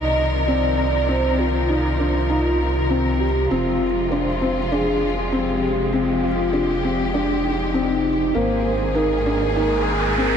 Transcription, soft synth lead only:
0.00 0.48 D#5 loud
0.47 0.76 D5 loud
0.77 1.09 D5 medium
1.08 1.40 C5 loud
1.38 3.21 F4 loud
3.20 3.51 G4 medium
3.49 4.11 F4 loud
4.09 4.71 C5 medium
4.72 5.34 G#4 medium
5.32 5.94 G4 medium
5.92 6.22 F4 medium
6.22 7.10 F4 medium
7.43 8.36 D#4 medium
8.34 8.97 C5 loud
8.95 9.55 A#4 loud
9.56 10.37 A#4 loud

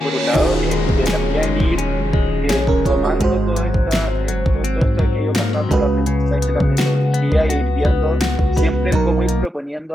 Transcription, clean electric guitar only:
0.00 0.35 D#3 medium
0.00 0.71 A#3 medium
0.00 1.06 C#4 medium
0.00 0.74 F#4 medium
0.35 3.56 D#3 medium
0.71 1.42 G#3 medium
1.07 1.77 C#4 medium
1.42 2.13 G#3 medium
1.78 2.48 C#4 medium
2.13 2.85 G#3 medium
2.49 3.28 C#4 medium
2.85 3.60 G#3 medium
3.21 5.78 G#2 medium
3.57 4.28 F#3 medium
3.92 4.63 C4 medium
4.28 4.99 F#3 medium
4.64 5.35 C4 medium
5.00 8.50 F#3 medium
5.35 5.53 A#3 medium
5.53 5.78 C4 medium
5.71 6.05 C#3 medium
6.07 8.92 C#3 medium
6.42 7.13 B3 medium
6.78 7.49 F#4 medium
7.14 7.85 B3 medium
7.49 8.21 F#4 medium
7.85 8.56 B3 medium
8.21 9.45 F#4 medium
8.56 9.28 B3 medium
8.92 9.45 B2 medium
9.28 9.45 A#3 medium

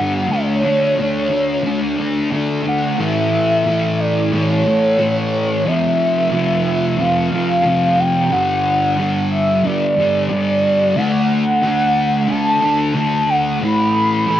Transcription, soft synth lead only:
0.00 0.33 F#5 loud
0.31 2.32 C#5 loud
2.68 3.02 F#5 medium
3.00 4.01 E5 loud
4.00 4.36 D5 loud
4.35 5.69 C#5 loud
5.67 7.02 E5 loud
7.01 8.01 F5 loud
7.99 8.32 G5 medium
8.32 9.28 F#5 loud
9.31 9.66 E5 loud
9.65 10.98 D5 loud
10.96 12.31 F#5 loud
12.30 13.31 A5 loud
13.29 13.62 F#5 loud
13.63 14.40 B5 loud

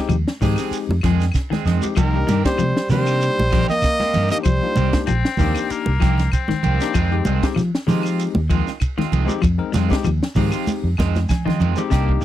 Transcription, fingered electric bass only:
0.09 0.23 D#2 medium
0.42 0.55 G#2 loud
0.71 muted fingered electric bass stroke soft
0.89 1.01 F2 loud
1.04 1.29 F2 loud
1.51 muted fingered electric bass stroke soft
1.66 1.79 F2 loud
1.97 2.22 C2 loud
2.28 2.42 G2 medium
2.58 2.72 C3 medium
2.89 3.28 C3 medium
3.39 3.64 A#1 loud
4.16 4.29 G2 medium
4.46 4.59 C2 medium
4.77 4.90 C2 loud
5.09 5.22 A#1 loud
5.40 5.53 D#2 loud
5.71 muted fingered electric bass stroke soft
5.87 5.99 C2 loud
6.02 6.27 C2 loud
6.52 muted fingered electric bass stroke soft
6.65 6.78 C2 loud
6.95 7.20 F2 loud
7.26 7.39 C2 medium
7.56 7.70 F3 loud
7.88 8.26 F3 medium
8.36 8.61 D#2 medium
9.12 9.26 C2 medium
9.44 9.57 F2 loud
9.75 9.88 F2 loud
10.06 10.19 D#2 loud
10.37 10.50 G#2 loud
10.67 muted fingered electric bass stroke soft
10.84 10.95 F2 loud
10.99 11.24 F2 loud
11.46 muted fingered electric bass stroke soft
11.60 11.74 F2 loud
11.93 12.17 C2 loud

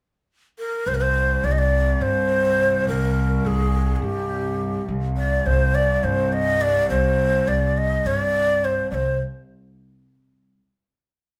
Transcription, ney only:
0.59 0.89 A#4 medium
0.87 0.96 C5 medium
0.95 1.03 A#4 medium
1.01 1.46 C5 medium
1.44 1.53 D5 medium
1.52 1.60 D#5 medium
1.58 2.03 D5 medium
2.02 2.88 C5 medium
2.88 3.48 A#4 medium
3.47 3.96 G#4 medium
3.96 4.06 G#4 medium
4.04 4.89 G4 medium
5.17 5.48 D5 medium
5.46 5.76 C5 medium
5.75 6.05 D5 medium
6.04 6.34 C5 medium
6.33 6.63 D#5 medium
6.61 6.89 D5 loud
6.90 7.49 C5 medium
7.48 7.79 D5 medium
7.77 8.08 D#5 medium
8.06 8.18 C#5 medium
8.18 8.66 D5 medium
8.65 8.90 C5 medium
8.91 9.18 C5 medium
8.91 8.95 D5 medium

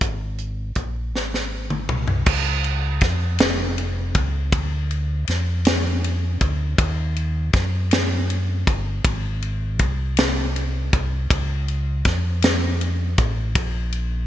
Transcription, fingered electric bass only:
0.01 0.72 G#1 medium
0.76 1.14 A#1 medium
1.14 1.85 G#1 medium
1.89 2.24 C2 medium
2.27 2.98 C#2 loud
3.02 3.37 F2 medium
3.39 4.11 F1 medium
4.15 4.50 C#2 medium
4.52 5.24 D2 loud
5.28 6.37 F2 medium
6.41 6.76 D2 loud
6.78 7.50 D#2 loud
7.54 8.63 F#2 medium
8.67 9.02 G1 medium
9.04 9.80 G#1 loud
9.80 10.88 C2 medium
10.93 11.27 C2 medium
11.31 12.02 C#2 loud
12.05 13.14 F2 medium
13.18 13.53 A1 medium
13.55 14.26 A#1 loud

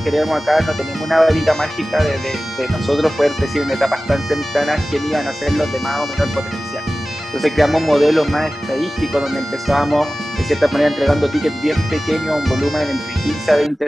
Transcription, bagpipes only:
0.00 13.66 A#2 medium
0.00 0.61 A#4 medium
0.61 0.79 D5 loud
0.79 0.95 F5 loud
0.95 1.30 D#5 loud
1.30 1.48 D5 loud
1.48 1.65 C5 loud
1.65 1.70 D#5 loud
1.70 1.79 D5 medium
1.79 1.99 D#5 medium
1.99 2.08 D5 loud
2.08 2.17 D5 medium
2.08 2.11 F5 medium
2.17 2.34 C5 loud
2.34 2.62 A#4 loud
2.62 2.70 F5 medium
2.70 3.04 D#5 loud
3.04 3.09 D5 medium
3.09 3.18 C5 medium
3.18 3.38 D5 loud
3.38 3.56 D#5 loud
3.56 3.68 F5 loud
3.68 3.73 G5 loud
3.73 3.96 F5 loud
3.96 4.01 G5 medium
4.01 4.09 F5 medium
4.09 4.42 D#5 loud
4.42 4.74 D5 loud
4.74 4.92 C5 loud
4.74 4.78 F5 loud
4.92 5.12 D5 medium
4.92 4.96 F5 medium
5.12 5.47 C5 loud
5.47 5.56 D5 loud
5.56 5.61 C5 medium
5.61 6.13 D5 loud
6.13 6.34 D5 loud
6.13 6.17 F5 loud
6.34 6.51 F5 loud
6.51 6.87 D#5 loud
6.87 7.06 D5 loud
7.06 7.19 C5 medium
7.19 7.23 F5 loud
7.23 7.58 D#5 loud
7.58 7.76 D5 loud
7.76 7.90 C5 medium
7.90 8.24 A#4 loud
7.90 7.94 D5 loud
8.24 8.52 D#5 loud
8.24 8.28 F5 loud
8.52 8.62 D#5 medium
8.52 8.55 F5 medium
8.62 8.96 D5 medium
8.96 9.13 D#5 loud
9.13 9.26 F5 medium
9.26 9.30 G5 loud
9.30 9.65 F5 loud
9.65 9.91 D#5 loud
9.91 10.01 D#5 medium
9.91 9.94 F5 medium
10.01 10.36 D5 medium
10.36 10.54 C5 medium
10.54 10.72 A#4 medium
10.72 11.06 G#4 medium
11.06 11.34 A#4 medium
11.34 11.41 G5 medium
11.41 11.72 F5 loud
11.72 11.90 D#5 loud
11.72 11.75 G5 loud
11.90 12.11 D5 loud
11.90 11.93 F5 loud
12.11 12.46 F5 loud
12.46 12.60 D5 loud
12.60 12.82 C5 loud
12.60 12.63 F5 loud
12.82 13.16 A#4 loud
13.16 13.30 C5 loud
13.30 13.34 D5 medium
13.34 13.51 C5 medium
13.51 13.66 A#4 medium

